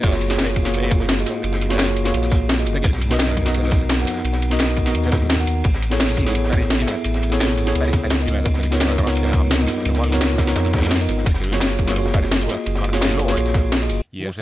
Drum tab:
CC |x-------------------------------|--------------------------------|--------------------------------|--------------------------------|
RD |x---x---x---x---x---x---x---x---|x---x---x---x---x---x---x---x---|x---x---x---x---x---x---x---x---|x---x---x---x---x---x---x---x---|
HH |x-x-x---x---x-x-x---x---x---o---|x-x-x---x---x-x-x-x-x---x---o---|x-x-x---x---x-x-x---x---x---o---|x-x-x---x---x-x-x-x-x---x---o---|
SH |--x-x-----x-x-----x-x-------x---|--x-x-----x-x-----x-x-----x-x---|--x-x-----x-x-----x-x-------x---|--x-x-----x-x-----x-x-----x-x---|
SD |--o---o-o-----o---o---o-o---o---|--o---o-o-----o---o-o---o-------|--o---o-o-----o---o-o---o-o-o-o-|--o---o-o-----o---o-o---o-------|
BD |o-----------o-------o-----------|--------------------o-----------|o-----------o-------o-----------|------------o-------o-----------|

CC |--------------------------------|--------------------------------|--------------------------------|--------------------------------|
RD |x---x---x---x---x---x---x---x---|x---x---x---x---x---x---x---x---|x---x---x---x---x---x---x---x---|x---x---x---x---x---xxxxx---x---|
HH |x-x-x---x---x-x-x---x---x---o---|x-x-x---x---x-x-x-x-x---x---o---|x-x-x---x---x-x-x---x---x---o---|x-x-x---x---x-x-x-x-x-x-x---o---|
SH |--x-x-----x-x-----x-x-------x---|--x-x-----x-x-----x-x-----x-x---|--x-x-----x-x-----x-x-------x---|--x-x-----x-x-----x-x-----x-x---|
SD |--o---o-o-----o---o---o-o---o---|--o---o-o-----o---o-o---o-------|--o---o-o-----o---o-o---o-o-o-o-|--o---o-o---o-o-o-o-ooooo-----o-|
BD |o-----------o-------o-----------|--------------------o-----------|o-----------o-------o-----------|------------o-------o-----------|

CC |--------------------------------|--------------------------------|
RD |x---x---x---x---x---x---x---x---|x---x---x---x---x---x---x---x---|
HH |x-x-x---x---x-x-x---x---x---o---|x-x-x---x---x-x-x-x-x---x---o---|
SH |--x-x-----x-x-----x-x-------x---|--x-x-----x-x-----x-x-----x-x---|
SD |--o---o-o-----o---o---o-o---o---|--o---o-o-----o---o-o---o-------|
BD |o-----------o-------o-----------|--------------------o-----------|